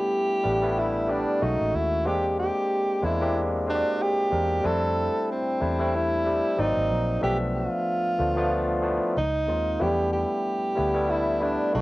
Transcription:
Already playing: tine electric piano G3 A3 B3 D4 E4, tenor saxophone G4
0.44 fingered electric bass A1, tine electric piano G3 A3 B3 D4 G4
0.62 tine electric piano G3 A3 B3 D4 E4
0.79 tenor saxophone E4
1.08 tine electric piano G3 A3 B3 D4 G4, tenor saxophone D4
1.41 fingered electric bass B1, tine electric piano G#3 A3 C#4 D#4 F#4, tenor saxophone D#4
1.61 fingered electric bass A1
1.74 fingered electric bass D#2, tenor saxophone E4
2.05 fingered electric bass E2, tine electric piano G#3 A#3 C4 D4 G4, tenor saxophone G4
2.40 tenor saxophone G4
3.02 fingered electric bass E2, tine electric piano G#3 A#3 C4 D4 E4, tenor saxophone E4
3.20 tine electric piano G#3 A#3 C4 D4 G4
3.67 tine electric piano G#3 A#3 C4 D4 F#4, tenor saxophone D4
3.75 tine electric piano G4
4.02 tenor saxophone G4
4.31 fingered electric bass E2, tine electric piano G#3 A#3 C4 D4 A#4
4.63 fingered electric bass F2, tine electric piano G3 A3 C4 D4 E4, tenor saxophone A4
5.32 tenor saxophone C4
5.60 fingered electric bass E2, tine electric piano G3 A3 C4 D4 E4
5.79 tine electric piano G3 A3 C4 D4 E4
5.96 tenor saxophone E4
6.25 tine electric piano G3 A3 C4 D4 G4
6.57 fingered electric bass G#1, tine electric piano F#3 A#3 C4 D#4 D5, tenor saxophone D#4
6.77 fingered electric bass G#1
6.90 fingered electric bass A#1
7.21 fingered electric bass B1, tine electric piano F3 A3 B3 D4 E5, tenor saxophone G4
7.55 tenor saxophone F4
8.18 fingered electric bass D2, tine electric piano F3 A3 B3 D4 F4
8.36 tine electric piano F3 A3 B3 D4 F4
8.82 tine electric piano F3 A3 B3 D4 E4
9.17 fingered electric bass C#2, tenor saxophone D#4
9.47 fingered electric bass D#2, tine electric piano G#3 A#3 C4 D#4 F4
9.79 fingered electric bass E2, tine electric piano F3 A3 B3 D4 E4, tenor saxophone G4
9.85 tine electric piano G3
10.13 tenor saxophone G4
10.75 fingered electric bass D2, tine electric piano G3 A3 B3 D4 E4
10.94 tine electric piano G3 A3 B3 D4 E4
11.10 tenor saxophone E4
11.40 tine electric piano G3 A3 B3 D4 E4, tenor saxophone D4
11.73 fingered electric bass B1, tine electric piano G#3 A3 C#4 D#4 F#4, tenor saxophone D#4

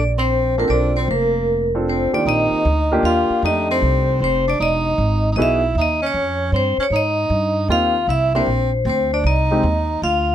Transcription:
Already playing: upright bass A#1
0.18 tenor saxophone C4, vibraphone C5
0.58 tenor saxophone A#3, grand piano C4 D4 F4 A4, vibraphone A#4
0.68 upright bass B1, tenor saxophone C4 D4, vibraphone C5 D5
0.96 tenor saxophone C4, vibraphone C5
1.08 upright bass F1, tenor saxophone A#3, vibraphone A#4
1.75 grand piano C4 D4 F4 A4
1.89 tenor saxophone C4, vibraphone C5
2.13 grand piano D#3 A#3 C4 F4 G4, tenor saxophone D4, vibraphone D5, muted upright bass stroke
2.25 upright bass A#1, tenor saxophone D#4, vibraphone D#5
2.52 muted upright bass stroke
2.65 upright bass D2
2.92 grand piano A#3 D4 F4 G4
3.03 upright bass D#2, tenor saxophone F4, vibraphone F5
3.30 muted upright bass stroke
3.42 upright bass F2, grand piano A3 D4 D#4 G4, tenor saxophone D#4, vibraphone D#5
3.71 tenor saxophone C4, vibraphone C5
3.82 upright bass C2
4.20 upright bass F1, tenor saxophone C4, vibraphone C5
4.48 tenor saxophone D4, vibraphone D5
4.59 upright bass E1, tenor saxophone D#4, vibraphone D#5
4.98 upright bass G#1
5.32 tenor saxophone D#4
5.36 upright bass B1, grand piano B3 D#4 F#4 G#4, tenor saxophone E4, vibraphone D#5
5.42 vibraphone E5
5.75 upright bass D#2, tenor saxophone D#4
5.81 vibraphone D#5
6.02 tenor saxophone C#4
6.07 vibraphone C#5
6.14 upright bass F2
6.52 upright bass G2, tenor saxophone C4
6.56 vibraphone C5
6.78 tenor saxophone C#4, muted upright bass stroke
6.83 vibraphone C#5
6.90 upright bass G#2, tenor saxophone D#4
6.96 vibraphone D#5
7.30 upright bass G2
7.68 upright bass D#2, grand piano A#3 C4 D#4 G4, tenor saxophone F4, vibraphone F5
8.07 upright bass C2, tenor saxophone E4, vibraphone E5
8.35 grand piano A#3 D4 E4 G4, tenor saxophone C4, vibraphone C5
8.46 upright bass A#1
8.85 upright bass D2, tenor saxophone C4
8.89 vibraphone C5
9.13 tenor saxophone D4, vibraphone D5
9.24 upright bass C2, tenor saxophone D#4, vibraphone D#5
9.51 grand piano G#3 C4 D#4 G4
9.63 upright bass D#2
10.02 upright bass D2, tenor saxophone F4, vibraphone F5

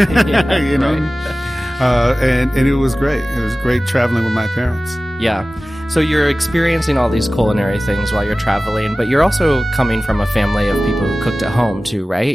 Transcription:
Already playing: grand piano C4
0.08 upright bass C#2, grand piano F3 G#3 B3 C#4, muted trumpet F4
0.12 grand piano G#4
1.91 upright bass G#1
2.52 grand piano G#3 B3 F4
2.89 muted trumpet C#5
3.73 upright bass F#2
3.78 muted trumpet B4
4.65 upright bass E2
4.71 muted trumpet F#4
5.30 muted trumpet E4
5.56 upright bass D2
5.61 muted trumpet E4
6.48 upright bass C#2
6.54 muted trumpet A4
7.09 grand piano F#3 A3 B3 D4 A4
7.40 upright bass B1
7.45 muted trumpet B4
8.30 upright bass A1, muted trumpet E5
8.96 muted trumpet F#5
9.21 upright bass G#1
9.26 muted trumpet F#5
10.10 upright bass F#1
10.14 muted trumpet D5
10.71 grand piano C#3 E3 A3 B3 G#4
11.01 upright bass A1, muted trumpet C#5

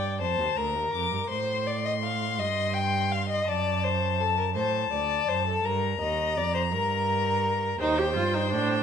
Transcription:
Already playing: cello G2, violin D5 G5
0.20 cello F2, violin C5 A5
0.38 cello D#2
0.56 cello D2, violin A#4 A#5
0.74 cello D#2
0.93 cello F2, violin D6
1.11 cello G2
1.29 cello A2, violin C5 C6
1.67 violin D5
1.85 violin D#5
2.03 violin F5
2.38 cello G2, violin D#5
2.74 violin G5
3.11 violin F5
3.29 violin D#5
3.47 cello F#2, violin D5 A5
3.84 violin C5
4.20 violin A4
4.37 violin A#4
4.55 cello A2, violin C5 A5
4.92 cello D2, violin D5
5.28 cello F#2, violin C5
5.47 violin A4
5.64 cello G2, violin A#4 A#5
6.01 cello D#2, violin D#5
6.36 cello F2, violin D5
6.54 violin C5
6.73 cello G2, violin A#4
7.80 cello D#2, viola D#4, violin C5 G5
7.98 viola G4
8.16 cello G2, viola F4
8.34 viola D#4
8.52 cello A2, viola D4

